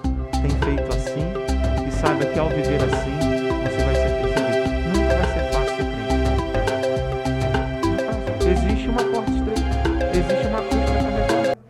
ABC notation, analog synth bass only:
X:1
M:4/4
L:1/16
Q:"Swing 16ths" 1/4=104
K:C
V:1 name="Analog synth bass" clef=bass
C,, z C,,3 z G,,, z3 C,,2 z G,,, z2 | C,, z C,,3 z G,,, z3 C,,2 z G,,, z2 | C,, z C,,3 z G,,, z3 C,,2 z G,,, z2 | C,, z C,,3 z G,,, z3 C,,2 z G,,, z2 |
C,, z C,,3 z G,,, z3 C,,2 z G,,, z2 |]